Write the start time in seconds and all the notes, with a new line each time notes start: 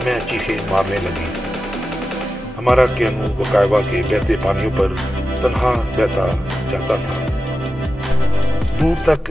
Already playing: A1 A3 C4 E4 G4 B4, riser
0.00 E3 G3 B3 D4 E4 B4 D5 G5, snare, closed hi-hat
0.11 D4, snare
0.21 E4, snare, closed hi-hat
0.30 E3 E4 G4 B4 D5 G5, snare
0.38 E3 G3 B3 D4 E4 B4 D5 G5, snare, closed hi-hat
0.42 B4
0.49 D4, snare
0.59 E4, snare, closed hi-hat
0.68 E3 E4 G4 B4 D5 G5, snare
0.76 E3 G3 B3 D4 E4 B4 D5 G5, snare, closed hi-hat
0.88 D4, snare
0.97 A1 E4, snare, closed hi-hat
1.00 closed hi-hat
1.03 E3 E4 G4 B4 D5 G5, snare, closed hi-hat
1.14 A1 E3 G3 B3 D4 E4 B4 D5 G5, snare, closed hi-hat
1.18 B4
1.26 D4, snare
1.33 E3 G3 B3 D4 E4 B4 D5 G5, snare, closed hi-hat
1.37 B4
1.45 D4, snare
1.52 E3 G3 B3 D4 E4 B4 D5 G5, snare, closed hi-hat
1.56 B4
1.64 D4, snare
1.72 E3 G3 B3 D4 E4 B4 D5 G5, snare, closed hi-hat
1.83 D4, snare
1.91 E1 E3 G3 B3 D4 E4 B4 D5 G5, snare, closed hi-hat, swell
1.95 B4
2.02 D4, snare
2.10 E3 G3 B3 D4 E4 B4 D5 G5, snare, closed hi-hat
2.14 B4
2.22 D4, snare
2.69 C2 C3 B3 C4 D4 E4 G4 B4 D5 E5, kick, closed hi-hat, crash
2.79 C4
2.88 D4, closed hi-hat
2.98 C4 E4 G4 B4 D5 E5
3.07 B3, closed hi-hat
3.17 C4
3.26 D4, kick, closed hi-hat
3.36 E4
3.45 B3 C4 G4 B4 D5 E5, clap, closed hi-hat
3.55 C4
3.65 D4, closed hi-hat
3.74 E4
3.84 B3 C4 G4 B4 D5 E5, closed hi-hat
3.93 C4
4.03 C2 C4 D4 G4 B4 D5 E5, closed hi-hat
4.06 closed hi-hat
4.09 E4, closed hi-hat
4.22 C2 B3 C4 D5 E5, kick, closed hi-hat
4.32 C4
4.41 D4, closed hi-hat
4.51 C4 E4 G4 B4 D5 E5
4.60 B3, closed hi-hat
4.70 C4
4.79 D4, kick, closed hi-hat
4.89 E4
4.98 B3 C4 G4 B4 D5 E5, clap, closed hi-hat
5.08 C4
5.17 D4, closed hi-hat
5.27 E4
5.36 C2 B3 C4 G4 B4 D5 E5, closed hi-hat
5.46 C4
5.56 C4 G4 B4 D5 E5, kick, closed hi-hat
5.59 closed hi-hat
5.62 E4, closed hi-hat
5.75 C2 B3 C4 G4 B4 D5 E5, kick, closed hi-hat
5.84 C4
5.94 D4, closed hi-hat
6.04 C4 E4 G4 B4 D5 E5
6.13 B3, closed hi-hat
6.23 C4
6.32 D4, kick, closed hi-hat
6.42 E4
6.51 B3 C4 G4 B4 D5 E5, clap, closed hi-hat
6.61 C4
6.70 D4, closed hi-hat
6.80 E4
6.89 B3 C4 G4 B4 D5 E5, closed hi-hat
6.99 C4
7.08 C2 C4 D4 G4 B4 D5 E5, closed hi-hat
7.12 closed hi-hat
7.15 E4, closed hi-hat
7.28 C2 B3 G4 B4 D5 E5, kick, closed hi-hat
7.37 C4
7.47 D4, closed hi-hat
7.56 C4 E4 G4 B4 D5 E5
7.66 B3, closed hi-hat
7.76 C4
7.85 D4, kick, closed hi-hat
7.95 E4
8.04 B3 C4 G4 B4 D5 E5, clap, closed hi-hat
8.14 C4
8.23 G1 E4, closed hi-hat
8.33 B4
8.42 C4 G4 B4 C5 D5 E5, closed hi-hat
8.52 E4
8.61 G1 C4 G4 B4 D5 E5, kick, closed hi-hat
8.65 closed hi-hat
8.68 E4, closed hi-hat
8.80 E1 E3 B3 E4 G4 B4 D5 G5, kick, closed hi-hat
8.90 D4
9.00 G4, closed hi-hat
9.09 E3 E4 G4 B4 D5 G5